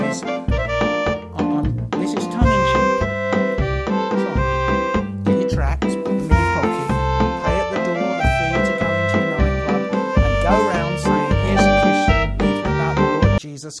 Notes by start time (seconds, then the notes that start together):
0.00 F3 A3 C4 F4 C5 E5
0.11 davul high
0.23 F3 A3 C4 F4 F5, davul high
0.27 D5
0.36 davul high
0.48 A#1 A#4 D5, davul low
0.58 C5 E5
0.65 A#4 D5, davul high
0.81 F3 A#3 D4 F4, davul high
0.94 davul high
1.06 F2, davul high
1.22 davul high
1.39 F3 A#3 D4 F4, davul high
1.51 davul high
1.63 A#1, davul low
1.78 davul high
1.93 F3 A#3 D4 F4, davul high
2.05 davul high
2.17 F3 A#3 D4, davul high
2.21 F4
2.30 davul high
2.41 C2 C5, davul low
2.48 G4
2.58 davul high
2.75 E3 G3 C4 E4, davul high
3.00 G2 E5, davul high
3.05 C5
3.33 E3 G3 C4 E4, davul high
3.58 C2 G4 D5, davul low
3.73 davul high
3.87 E3 G3 C4 E4 C5, davul high
3.92 A4
3.99 davul high
4.11 E3 G3 C4 E4 A#4, davul high
4.17 G4
4.24 davul high
4.35 C2 G4 C5, davul low
4.53 davul high
4.68 E3 G3 C4 E4, davul high
4.94 G2, davul high
5.26 E3 G3 C4 E4, davul high
5.51 C2, davul low
5.67 davul high
5.82 E3 G3 C4 E4, davul high
6.05 E3 G3 C4 E4, davul high
6.19 davul high
6.30 F2 F4 A#4, davul low
6.47 davul high
6.62 F3 A3 C4 F4 A4, davul high
6.89 C2 A4 C5, davul high
7.20 F3 A3 C4 F4, davul high
7.44 F2 A4 D5, davul low
7.73 F3 A3 C4 C5 E5, davul high
7.77 F4
7.89 davul high
7.95 D5 F5
7.99 F3 A3 C4 F4
8.13 davul high
8.20 C2 E5 G5
8.24 davul low
8.53 E3 C5 E5, davul high
8.57 G3 C4 E4
8.69 davul high
8.78 G2 C5 E5, davul high
9.14 E3 G3 C4 E4, davul high
9.38 C2 G4 D5, davul low
9.54 davul high
9.67 E3 G3 C4 E4, davul high
9.81 davul high
9.90 E3 G3 C4 E4 A4 C5, davul high
10.05 davul high
10.15 G1 A#4 D5, davul low
10.34 davul high
10.47 G3 A#3 D4 G4 A4 C5
10.73 D2 A#4 D5, davul high
10.90 davul high
11.04 G3 A#3 D4 G4 A4 C5, davul high
11.28 G1 A#4 D5, davul low
11.56 G3 A#3 D4 G4 D5 G5, davul high
11.83 G3 A#3 D4 G4, davul high
12.08 G1 A#4 E5, davul low
12.24 davul high
12.39 G3 A#3 D4 G4 A#4 D5, davul high
12.65 D2 G4 A#4, davul high
12.82 davul high
12.97 G3 A#3 D4 G4 A4 C5, davul high
13.22 G1 A#4 D5, davul low